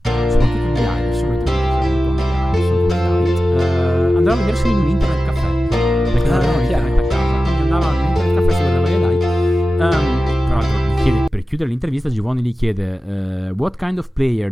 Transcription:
X:1
M:4/4
L:1/8
Q:1/4=85
K:Cmix
V:1 name="Twelve-string acoustic guitar"
[B,,D,F,B,DB] [F,B,DB] [F,B,DB]2 [C,G,CEG] [CEG] [G,CEG] [CFA] | [F,CFA] [CFA] [F,CFA]2 [C,G,CEc] [CEc] [G,CEc] [CEc] | [B,,D,F,B,DB] [F,B,DB] [F,B,DB]2 [C,G,CEG] [CEG] [G,CEG] [CFA] | [F,CFA] [CFA] [F,CFA]2 [C,G,CEG] [CEG] [G,CEG] [CEG] |]
V:2 name="Fingered electric bass" clef=bass
B,,,4 C,,3 F,,- | F,,4 C,,4 | B,,,4 C,,3 F,,- | F,,4 C,,4 |]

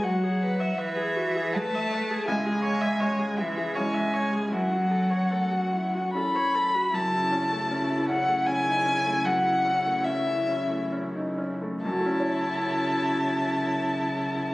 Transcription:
X:1
M:3/4
L:1/16
Q:1/4=77
K:F#m
V:1 name="Violin"
f4 e4 a4 | g6 e2 g4 | f8 b4 | a6 f2 g4 |
f4 e4 z4 | a12 |]
V:2 name="Viola"
F G B e B G F G B e B G | E G c e c G E G c e c G | E F A c A F E F A c A F | E12- |
E8- E3 z | E12 |]
V:3 name="Felt piano"
[B,E]12 | C,,4 G,4 [CE]4 | F,,4 A,4 [CE]4 | F,, E C A, C E C A, C ^D C A, |
F,, E C A, C E C A, C ^D C A, | [F,,F,A,CEc]12 |]
V:4 name="Cello" clef=bass
F,4 E,4 A,4 | G,6 E,2 G,4 | F,8 z4 | C,12- |
C,8- C,3 z | C,12 |]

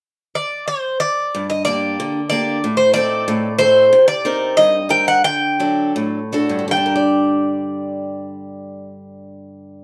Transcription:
X:1
M:2/4
L:1/16
Q:1/4=91
K:Gm
V:1 name="Bouzouki"
z2 d2 c2 d2- | d e d4 d2- | d c d4 c2- | c d3 e2 g ^f |
g4 z4 | g8- | g8 |]
V:2 name="Steel-string acoustic guitar"
z8 | G,,2 [B,DG]2 D,2 [B,DG]2 | A,,2 [CEA]2 A,,2 [CEA]2 | C,2 [CEB]2 G,,2 [CEB]2 |
D,2 [^F,DA]2 A,,2 [D^FA]2 | [G,,D,G,DBd]8- | [G,,D,G,DBd]8 |]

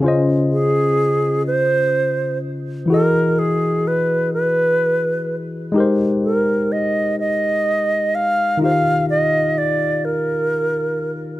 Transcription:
X:1
M:6/8
L:1/8
Q:3/8=42
K:Ab
V:1 name="Alto flute"
z A2 c2 z | B ^G =B B2 z | z B e e2 f | f e =d B2 z |]
V:2 name="Tine electric piano"
[D,DFce]6 | [=E,=E^F^G^d]6 | [A,EGBc]6 | [E,EFGcf]6 |]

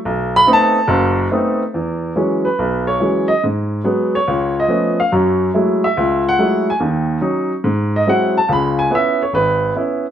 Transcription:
X:1
M:4/4
L:1/8
Q:"Swing" 1/4=142
K:E
V:1 name="Grand piano"
z b a3 z3 | z3 B2 c2 d | z3 c2 d2 ^e | z3 e2 f2 g |
z4 z d f a | b g e c B2 z2 |]
V:2 name="Grand piano" clef=bass
B,,,2 [A,B,=CD] z [F,,,F,,]2 [A,B,CD] z | E,,2 [E,F,G,C] z B,,,2 [E,F,G,C] z | G,,2 [F,G,B,] z C,,2 [^E,A,B,C] z | [F,,F,]2 [F,G,A,E] z C,,2 [F,G,A,E] z |
[D,,D,]2 [F,CD] z G,,2 [F,G,^B,E] z | [C,,C,]2 [B,CE] z G,,,2 [B,CE] z |]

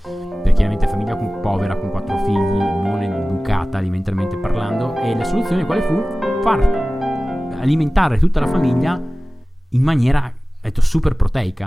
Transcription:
X:1
M:2/4
L:1/16
Q:1/4=116
K:F
V:1 name="Grand piano"
c2 d2 e2 g2 | f2 c2 d4 | g2 b2 g2 f2 | e6 z2 |
c2 d f e2 g2 | f2 c2 d4 | c2 d f e2 g2 | f4 z4 |
[F,,C,A,CFA]2 z6 |]
V:2 name="Grand piano"
F, F C A, E, G C B, | F, A C A, ^F, A C A, | G, G D B, B, G D B, | [C,CG]4 z4 |
F, F C A, E, G C B, | F, A C A, ^F, A C A, | G, G D B, C, C B, G, | [F,CF]4 z4 |
z8 |]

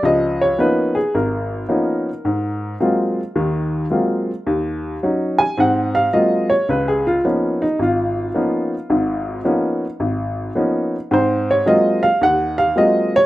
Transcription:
X:1
M:4/4
L:1/8
Q:"Swing" 1/4=108
K:Abmix
V:1 name="Upright piano"
e d _c A B4- | B2 z6 | z3 a g f e d | (3_c A F z E F4- |
F2 z6 | c d e f g f e d |]
V:2 name="Upright piano"
[D,,F,]2 [F,B,_CDE] z A,,,2 [F,B,CDE] z | A,,2 [G,A,B,CF] z [E,,E,]2 [G,A,B,CF] z | E,,2 [G,DE] z [A,,C]2 [G,A,B,CF] z | D,,2 [F,B,_CDE] z A,,,2 [F,B,CDE] z |
[A,,,A,,]2 [F,B,_CDE] z A,,,2 [F,B,CDE] z | [A,,C]2 [G,A,B,CF] z E,,2 [G,A,B,CF] z |]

